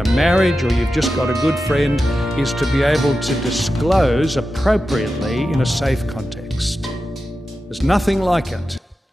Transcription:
0.04 F1 D4 F4 A#4 C5, kick, ride, tambourine
0.38 ride
0.70 G1 A#4, kick, ride, tambourine
1.00 F1 C4 D#4 F4 A4 C5 D#5, snare, ride, tambourine
1.35 ride, tambourine
1.66 A1 C5, ride
1.98 A#1 A#2 A#3 D4 F4 A#4 C#5 A5, kick, ride, tambourine
2.07 D5
2.31 ride
2.63 C2, ride, tambourine
2.95 A#1 A#3 D4 F4 D5 A5, snare, tambourine
3.28 snare, tambourine
3.44 snare
3.59 A1, floor tom
3.75 floor tom
3.91 A#1 A#2 A#3 D4 F4 A4 D5, kick, closed hi-hat, tambourine
4.24 closed hi-hat
4.56 kick, closed hi-hat, tambourine
4.88 D2 A#3 D4 F4 A4 C5, snare, tambourine
4.98 D5
5.06 snare
5.21 F5 D6, high tom, tambourine
5.37 D5 A#5, mid tom
5.54 A1 A#4 G5, mid tom
5.70 A4 F5, floor tom
5.84 A#1 D3 A#3 D4 F4 A4 C#5, kick, closed hi-hat, tambourine
5.94 D5
6.19 closed hi-hat
6.51 A1, kick, closed hi-hat, tambourine
6.81 A#3 D4 F4 A4 D5, cross-stick, closed hi-hat, tambourine
7.16 closed hi-hat, tambourine
7.48 closed hi-hat
7.78 G1 G2 A#3 D4 F4 G4 C5, kick, closed hi-hat, tambourine
7.88 D5
8.13 closed hi-hat
8.45 F1, closed hi-hat, tambourine

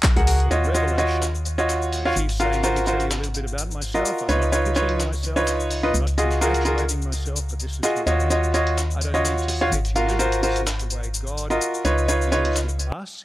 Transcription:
0.03 kick, snare, clap, closed hi-hat, tambourine
0.16 C#2 F#4 G#4 A#4 F#5, closed hi-hat
0.27 open hi-hat, tambourine
0.40 closed hi-hat
0.51 D#2 F4 F#4 C#5 D#5, tambourine, shaker
0.64 shaker
0.74 F4 F#4 C#5 D#5, tambourine, shaker
0.88 shaker
0.98 F4 F#4 C#5 D#5, tambourine, shaker
1.11 closed hi-hat
1.22 snare, tambourine, shaker
1.35 shaker
1.45 tambourine, shaker
1.58 F4 F#4 C#5 D#5, shaker
1.69 snare, tambourine, shaker
1.82 shaker
1.93 open hi-hat, shaker
2.05 F4 F#4 C#5 F5
2.16 G#1, tambourine, shaker
2.29 closed hi-hat, shaker
2.40 F4 F#4 A#4 F5, tambourine, shaker
2.53 snare, shaker
2.63 F4 F#4 A#4 C5, tambourine, shaker
2.76 closed hi-hat, shaker
2.87 F4 F#4 A#4 C5, tambourine, shaker
3.00 closed hi-hat, shaker
3.11 snare, tambourine, shaker
3.24 closed hi-hat, shaker
3.34 tambourine, shaker
3.48 shaker
3.58 tambourine, shaker
3.71 shaker
3.82 tambourine, shaker
3.94 F4 F#4 A#4 D#5, shaker
4.05 tambourine, shaker
4.18 shaker
4.29 C#2 D#4 F4 B4 C#5, tambourine, shaker
4.42 shaker
4.52 D#4 F4 B4 C#5, tambourine, shaker
4.66 shaker
4.76 D#4 F4 B4 C#5, tambourine, shaker
4.89 closed hi-hat
5.00 snare, tambourine, shaker
5.13 shaker
5.23 tambourine, shaker
5.36 D#4 F4 B4 C#5, shaker
5.47 snare, tambourine, shaker
5.60 shaker
5.71 open hi-hat, shaker
5.83 D#4 F4 B4 D#5
5.94 C#2, tambourine, shaker
6.07 closed hi-hat, shaker
6.18 F4 F#4 G#4 D#5, tambourine, shaker
6.31 snare, shaker
6.41 F4 F#4 G#4 A#4, tambourine, shaker
6.54 closed hi-hat, shaker
6.65 F4 F#4 G#4 A#4, tambourine, shaker
6.78 closed hi-hat, shaker
6.89 tambourine, shaker
7.02 shaker
7.12 tambourine, shaker
7.26 shaker
7.36 tambourine, shaker
7.49 shaker
7.59 tambourine, shaker
7.73 shaker
7.83 F4 F#4 G#4 D#5, tambourine, shaker
7.96 shaker
8.07 D#2 F4 F#4 C#5 D#5, tambourine, shaker
8.20 shaker
8.30 F4 F#4 C#5 D#5, tambourine, shaker
8.44 shaker
8.54 F4 F#4 C#5 D#5, tambourine, shaker
8.67 closed hi-hat
8.78 snare, tambourine, shaker
8.91 shaker
9.01 tambourine, shaker
9.14 F4 F#4 C#5 D#5, shaker
9.25 snare, tambourine, shaker
9.38 shaker
9.48 open hi-hat, shaker
9.61 F4 F#4 C#5 F5
9.72 G#1, tambourine, shaker
9.85 closed hi-hat, shaker
9.96 F4 F#4 A#4 F5, tambourine, shaker
10.09 snare, shaker
10.19 F4 F#4 A#4 C5, tambourine, shaker
10.32 closed hi-hat, shaker
10.43 F4 F#4 A#4 C5, tambourine, shaker
10.56 closed hi-hat, shaker
10.67 snare, tambourine, shaker
10.79 closed hi-hat, shaker
10.90 tambourine, shaker
11.03 shaker
11.14 tambourine, shaker
11.27 shaker
11.37 tambourine, shaker
11.50 F4 F#4 A#4 D#5, shaker
11.61 tambourine, shaker
11.74 shaker
11.85 C#2 D#4 F4 B4 C#5, tambourine, shaker
11.98 shaker
12.08 D#4 F4 B4 C#5, tambourine, shaker
12.22 shaker
12.32 D#4 F4 B4 C#5, tambourine, shaker
12.45 closed hi-hat
12.56 snare, tambourine, shaker
12.69 shaker
12.79 tambourine, shaker

